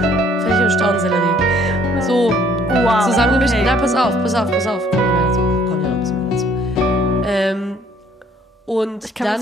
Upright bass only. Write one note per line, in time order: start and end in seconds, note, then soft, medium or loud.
0.00 0.15 F#1 loud
0.48 1.07 F#2 medium
1.39 1.97 F#1 loud
2.29 2.86 A#1 loud
3.17 3.74 B1 loud
4.04 4.62 F#2 medium
4.93 5.53 B1 loud
5.84 6.27 C#2 medium
6.31 6.74 B1 medium
6.78 7.20 B1 medium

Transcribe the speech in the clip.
Fenchel und Staudensellerie. So Wow, zusammengemischt. okay. Na, pass auf, pass auf, pass auf. Kommt noch mehr dazu. Kommt ja noch ein bisschen mehr dazu. Ähm, und Ich kann mir dann.